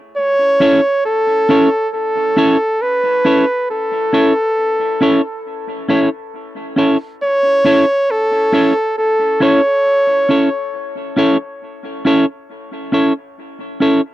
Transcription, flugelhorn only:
0.17 C#5
1.06 A4
1.94 A4
2.82 B4
3.71 A4
7.23 C#5
8.11 A4
8.98 A4
9.42 C#5

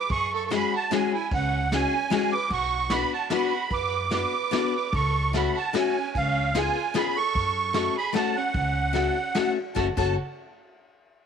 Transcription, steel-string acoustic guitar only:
0.50 G#3 C#4 F#4 G#4
0.91 G#3 C#4 F#4 G#4
1.73 G#3 C#4 F#4 G#4
2.10 G#3 C#4 F#4 G#4
2.90 B3 D4 F#4 B4
3.31 B3 D4 F#4 B4
4.11 B3 D4 F#4 B4
4.51 B3 D4 F#4 B4
5.33 A3 C#4 F#4 A4
5.73 A3 C#4 F#4 A4
6.54 B3 C#4 F4 G#4
6.94 B3 C#4 F4 G#4
7.73 A3 C#4 F#4 A4
8.13 A3 C#4 F#4 A4
8.93 A3 C#4 F#4 A4
9.35 A3 C#4 F#4 A4
9.75 A3 C#4 F#4 A4
9.97 A3 C#4 F#4 A4

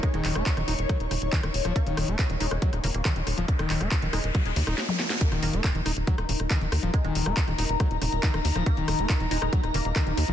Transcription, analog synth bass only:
0.14 D#1
0.25 D#1
0.35 D#1
0.57 D#1
0.68 D#1
0.79 D#1
1.00 D#1
1.11 D#1
1.22 D#1
1.43 D#1
1.54 D#1
1.65 D#1
1.87 D#1
1.97 D#1
2.08 D#1
2.30 D#1
2.41 D#1
2.51 D#1
2.73 D#1
2.84 D#1
2.94 D#1
3.16 D#1
3.27 D#1
3.38 D#1
3.59 D#1
3.70 D#1
3.81 D#1
4.02 D#1
4.13 D#1
4.24 D#1
4.46 D#1
4.56 D#2
4.67 D#1
5.32 D#1
5.43 D#1
5.53 D#1
5.75 D#1
5.86 D#1
5.97 D#1
6.18 D#1
6.29 D#1
6.40 D#1
6.61 D#1
6.72 D#2
6.83 D#1
7.05 D#1
7.15 D#1
7.26 D#1
7.48 D#1
7.58 D#1
7.69 D#1
7.91 D#1
8.02 D#1
8.12 D#1
8.34 D#1
8.45 D#2
8.56 D#1
8.77 D#1
8.88 D#1
8.99 D#1
9.20 D#1
9.31 D#1
9.42 D#1
9.64 D#1
9.74 D#1
9.85 D#1
10.07 D#1
10.17 D#2
10.28 D#1

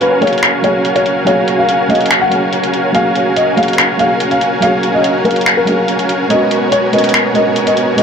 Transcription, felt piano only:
Already playing: F#3 A#3 G#4 F5
0.21 F#3 A#3 G#4 F5
0.62 F#3 A#3 F5
0.66 G#4
1.25 F#3 A#3 F5
1.29 G#4
1.88 F#3 A#3 G#4 F5
2.29 F#3 A#3 C#5
2.33 G#4
2.92 F#3 A#3 F5
2.96 G#4
3.56 F#3 A#3 G#4 F5
3.97 F#3 A#3 F5
4.01 G#4
4.60 F#3 A#3 F5
4.64 G#4
5.24 F#3 A#3 G#4 F5
5.65 F#3 A#3 F5
5.69 G#4
6.28 G#3 B3 C#4 F#4
6.32 A#4
6.92 G#3 B3 C#4 F#4 A#4
7.33 G#3 B3 C#4 F#4
7.37 A#4
7.96 G#3 B3 C#4 F#4

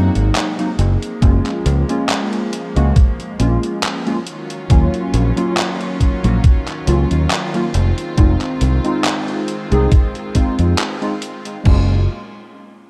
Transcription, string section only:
Already playing: C3 G#3 A#3 F#4
0.79 F3 A#3
4.26 D#3 F#3 C#4 F4
7.74 G#3 C4
11.66 A#2 F#3 G#3 F4

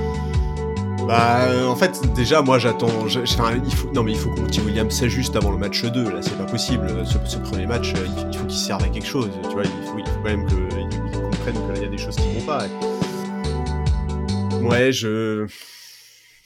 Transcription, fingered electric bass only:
Already playing: D2
0.14 D2
0.77 G2
2.04 D2
3.30 A1
3.52 A1
3.94 A1
4.15 D2
4.37 D2
5.42 E2
6.68 D2
6.90 B1
7.53 E1
8.80 A1
10.06 G1
10.28 E1
10.70 E1
10.91 A1
11.13 A1
12.18 G1
13.44 D2
13.66 D2
14.29 G2

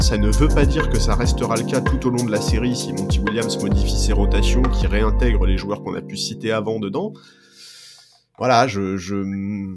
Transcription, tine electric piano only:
0.47 D3 G3 C4 F4
0.51 A#4
1.22 D3 G3 C4 F4 A#4
2.33 D3 G3 C4 F4 A#4
3.40 D3 G3 C4 F4 A#4
3.69 D3 G3 C4
3.73 F4 A#4

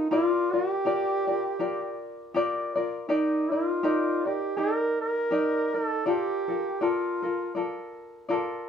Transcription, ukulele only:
Already playing: A#4
0.11 F4 G4 A#4 D5
0.53 F4 A#4 D5
0.85 F4 G4 A#4 D5
1.27 F4 A#4 D5
1.59 F4 G4 A#4 D5
2.34 F4 G4 A#4 D5
2.76 F4 A#4 D5
3.09 D#4 G4 A#4 D5
3.52 D#4 A#4 D5
3.83 D#4 G4 A#4 D5
4.25 D#4 A#4 D5
4.57 D#4 G4 A#4 D5
5.31 D#4 G4 A#4 D5
5.74 D#4 D5
6.06 F4 A4 A#4 D5
6.48 F4 A4 A#4
6.81 F4 A4 A#4 D5
7.22 F4 A4 A#4
7.55 F4 A4 A#4 D5
8.29 F4 A4 A#4 D5

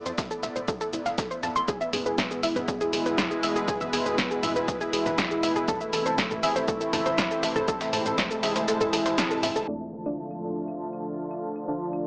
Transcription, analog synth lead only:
1.68 G#4
1.81 B3
1.93 B3
2.06 G#4
2.18 B3
2.31 B3
2.43 E4
2.56 B3
2.68 B3
2.81 E4
3.68 G#4
3.81 B3
3.93 B3
4.06 G#4
4.18 B3
4.31 B3
4.43 E4
4.56 B3
4.68 B3
4.81 E4
5.68 A4
5.81 A3
5.93 A3
6.06 A4
6.18 A3
6.31 A3
6.43 G#4
6.56 A3
6.68 A3
6.81 E4
7.68 A4
7.81 A3
7.93 A3
8.06 A4
8.18 A3
8.31 A3
8.43 G#4
8.56 A3
8.68 A3
8.81 E4

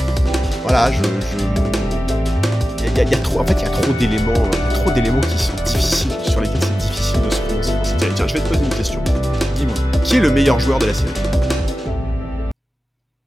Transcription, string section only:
Already playing: E3 C4 D4 B5
0.69 A3 G4
3.30 G3 D4 F#5
6.09 F3 B3 A4 E5
9.06 E3 C4 D4 B4
11.86 E3 A3 C4 G4

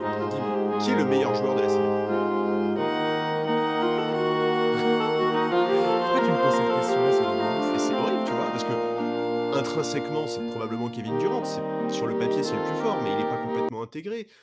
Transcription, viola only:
0.02 D#4
0.20 F4
0.37 G#4
0.54 G4
0.71 G#4
0.88 A#4
1.06 G4
1.24 G#4
1.40 G4
2.09 F4
2.78 D#4
3.47 D#4
3.82 F4
3.98 A4
4.15 F#4
5.00 A4
5.17 F#4
5.34 D#4
5.51 F4
5.69 G4
5.85 A4
6.02 C5
6.18 A#4
6.37 C5
6.53 A#4
6.70 A4
6.88 G4
7.23 F4
7.40 D#4
7.58 D4
7.93 C4
8.28 D#4
8.98 D4
11.08 G4
11.42 D#4
12.12 G4
12.45 A4
12.79 A#4
13.49 G4

